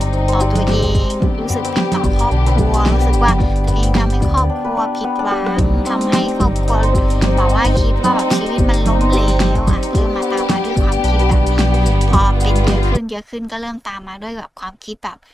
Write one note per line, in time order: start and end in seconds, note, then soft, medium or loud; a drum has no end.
0.00 1.03 G1 medium
0.00 0.38 C4 medium
0.00 0.40 C4 medium
0.00 0.13 D#4 medium
0.00 0.39 D#4 medium
0.00 1.18 D#4 medium
0.00 0.41 G4 medium
0.00 0.68 G4 medium
0.00 0.28 C5 medium
0.00 0.42 D5 medium
0.00 open hi-hat medium
0.00 tabla tin medium
0.00 shaker soft
0.13 2.38 D#4 medium
0.13 tabla na medium
0.13 shaker soft
0.28 1.55 C5 medium
0.28 open hi-hat soft
0.38 1.18 C4 medium
0.38 0.83 C4 medium
0.38 1.19 D#4 medium
0.38 1.20 G4 medium
0.38 shaker medium
0.42 1.20 D5 medium
0.55 open hi-hat medium
0.55 low conga medium
0.55 shaker soft
0.68 1.77 G4 medium
0.68 snare medium
0.68 shaker soft
0.83 1.55 C4 medium
0.83 kick medium
0.83 open hi-hat soft
0.95 kick loud
0.95 shaker medium
1.10 open hi-hat medium
1.10 shaker soft
1.20 4.46 D3 medium
1.20 2.00 B3 medium
1.20 2.01 D4 medium
1.20 4.46 G4 medium
1.20 2.01 G4 medium
1.20 kick loud
1.20 low conga medium
1.20 shaker soft
1.24 2.02 D5 medium
1.49 2.58 B3 medium
1.49 tabla na soft
1.49 tabla ge medium
1.49 shaker medium
1.65 open hi-hat medium
1.65 tabla na medium
1.65 shaker soft
1.77 2.86 G4 medium
1.77 snare loud
1.77 shaker soft
1.92 open hi-hat soft
1.92 low conga medium
2.03 2.24 G1 medium
2.03 2.16 B3 medium
2.03 2.17 D4 medium
2.03 2.17 G4 medium
2.03 2.17 D5 medium
2.03 kick loud
2.03 tabla ge medium
2.03 shaker medium
2.19 open hi-hat medium
2.19 shaker soft
2.31 3.15 B1 loud
2.31 4.49 D4 medium
2.31 shaker soft
2.46 4.64 B4 medium
2.46 open hi-hat soft
2.46 tabla na medium
2.46 tabla tin medium
2.56 3.36 B3 medium
2.56 3.01 B3 medium
2.56 3.37 D4 medium
2.56 3.38 G4 medium
2.56 3.38 D5 medium
2.56 kick loud
2.56 low conga medium
2.56 shaker medium
2.73 open hi-hat medium
2.73 tabla na medium
2.73 shaker soft
2.86 3.94 G4 medium
2.86 snare medium
2.86 shaker soft
3.01 3.67 B3 medium
3.01 open hi-hat soft
3.01 tabla tin medium
3.13 4.23 G1 loud
3.13 shaker medium
3.28 open hi-hat medium
3.28 tabla tin soft
3.28 tabla ge medium
3.28 low conga medium
3.28 shaker soft
3.38 4.18 B3 medium
3.38 4.19 D4 medium
3.38 4.19 G4 medium
3.38 4.20 D5 medium
3.38 kick loud
3.38 tabla tin soft
3.38 shaker soft
3.56 open hi-hat soft
3.68 5.03 B3 medium
3.68 tabla na soft
3.68 tabla tin soft
3.68 tabla ge medium
3.68 shaker medium
3.83 open hi-hat medium
3.83 tabla na medium
3.83 shaker soft
3.95 5.31 G4 medium
3.95 snare loud
3.95 low conga medium
3.95 shaker soft
4.10 open hi-hat soft
4.10 tabla na soft
4.21 4.49 D2 medium
4.21 4.34 B3 medium
4.21 4.35 D4 medium
4.21 4.35 G4 medium
4.21 4.35 D5 medium
4.21 kick loud
4.21 tabla ge loud
4.21 shaker medium
4.37 open hi-hat medium
4.37 tabla tin medium
4.37 shaker soft
4.49 4.77 D4 medium
4.65 5.92 B4 medium
4.77 5.19 D4 medium
5.04 5.46 B3 medium
5.19 6.74 D4 loud
5.31 6.13 G4 medium
5.31 cross-stick medium
5.46 5.92 B3 medium
5.46 cross-stick medium
5.56 5.79 C2 loud
5.56 6.36 C4 medium
5.56 9.91 C4 medium
5.56 6.37 D#4 medium
5.56 9.91 D#4 medium
5.56 6.38 G4 medium
5.56 6.38 D5 medium
5.56 kick loud
5.56 open hi-hat medium
5.56 low conga medium
5.56 shaker soft
5.86 6.95 C4 medium
5.86 shaker medium
6.01 open hi-hat soft
6.01 shaker soft
6.13 7.22 G4 medium
6.13 snare loud
6.13 open hi-hat medium
6.13 shaker soft
6.28 open hi-hat soft
6.39 7.58 G1 medium
6.39 6.53 C4 medium
6.39 6.53 D#4 medium
6.39 6.53 G4 medium
6.39 6.54 D5 medium
6.39 kick loud
6.39 low conga medium
6.39 shaker medium
6.56 open hi-hat soft
6.56 shaker soft
6.68 8.85 D#4 medium
6.68 open hi-hat soft
6.68 shaker soft
6.83 9.01 C5 medium
6.83 open hi-hat soft
6.92 7.73 C4 medium
6.92 7.37 C4 medium
6.92 7.73 D#4 medium
6.92 7.74 G4 medium
6.92 kick loud
6.92 shaker medium
6.97 7.75 D5 medium
7.10 open hi-hat soft
7.10 shaker soft
7.22 8.31 G4 medium
7.22 snare loud
7.22 open hi-hat medium
7.22 low conga medium
7.22 shaker soft
7.37 8.04 C4 medium
7.37 open hi-hat soft
7.49 shaker medium
7.65 7.99 G1 loud
7.65 open hi-hat soft
7.65 shaker soft
7.74 8.54 C4 medium
7.74 8.55 D#4 medium
7.74 8.56 G4 medium
7.74 kick loud
7.74 open hi-hat medium
7.74 shaker soft
7.78 8.56 D5 medium
8.04 9.13 C4 medium
8.04 low conga medium
8.04 shaker medium
8.19 open hi-hat soft
8.19 shaker soft
8.31 9.40 G4 medium
8.31 snare loud
8.31 open hi-hat medium
8.31 shaker soft
8.46 open hi-hat soft
8.57 9.76 G1 medium
8.57 8.71 C4 medium
8.57 8.71 D#4 medium
8.57 8.72 G4 medium
8.57 8.72 D5 medium
8.57 kick loud
8.57 shaker medium
8.74 open hi-hat soft
8.74 shaker soft
8.86 11.10 D#4 medium
8.86 open hi-hat medium
8.86 low conga medium
8.86 shaker soft
9.01 10.28 C5 medium
9.01 open hi-hat soft
9.11 9.91 C4 medium
9.11 9.55 C4 medium
9.11 9.92 D#4 medium
9.11 9.92 G4 medium
9.11 9.93 D5 medium
9.11 shaker medium
9.28 snare soft
9.28 open hi-hat soft
9.28 shaker soft
9.40 10.49 G4 medium
9.40 snare loud
9.40 open hi-hat medium
9.40 shaker soft
9.55 10.28 C4 medium
9.55 kick medium
9.55 open hi-hat soft
9.67 kick loud
9.67 low conga medium
9.67 shaker medium
9.83 open hi-hat soft
9.83 shaker soft
9.93 10.73 B3 medium
9.93 12.98 B3 medium
9.93 10.73 D4 medium
9.93 12.11 G4 loud
9.93 10.74 G4 medium
9.93 10.75 D5 medium
9.93 kick loud
9.93 open hi-hat medium
9.93 shaker soft
10.22 11.31 B3 medium
10.22 shaker medium
10.38 open hi-hat soft
10.38 shaker soft
10.49 11.59 G4 medium
10.49 snare loud
10.49 open hi-hat medium
10.49 low conga medium
10.49 shaker soft
10.65 open hi-hat soft
10.76 10.97 G1 medium
10.76 10.89 B3 medium
10.76 10.89 D4 medium
10.76 10.90 G4 medium
10.76 10.90 D5 medium
10.76 kick loud
10.76 shaker medium
10.92 open hi-hat soft
10.92 shaker medium
11.04 11.87 B1 medium
11.04 12.98 D4 medium
11.04 open hi-hat soft
11.04 shaker soft
11.19 12.98 B4 medium
11.19 open hi-hat soft
11.29 12.09 B3 medium
11.29 11.74 B3 medium
11.29 12.10 D4 medium
11.29 12.10 G4 medium
11.29 12.11 D5 medium
11.29 kick loud
11.29 low conga medium
11.29 shaker medium
11.46 open hi-hat soft
11.46 shaker soft
11.59 12.68 G4 medium
11.59 snare loud
11.59 open hi-hat soft
11.59 shaker soft
11.74 12.40 B3 medium
11.74 open hi-hat soft
11.86 12.96 G1 loud
11.86 shaker medium
12.01 open hi-hat soft
12.01 shaker soft
12.11 12.91 B3 medium
12.11 12.92 D4 medium
12.11 12.98 F4 medium
12.11 12.92 G4 medium
12.11 kick loud
12.11 open hi-hat medium
12.11 low conga medium
12.11 shaker soft
12.15 12.93 D5 medium
12.40 12.98 B3 medium
12.40 shaker medium
12.56 open hi-hat soft
12.56 shaker soft
12.68 12.98 G4 medium
12.68 snare loud
12.68 open hi-hat medium
12.68 shaker soft
12.83 open hi-hat soft
12.94 12.98 D2 medium
12.94 12.98 B3 medium
12.94 12.98 D4 medium
12.94 kick loud
12.94 low conga medium
12.94 shaker medium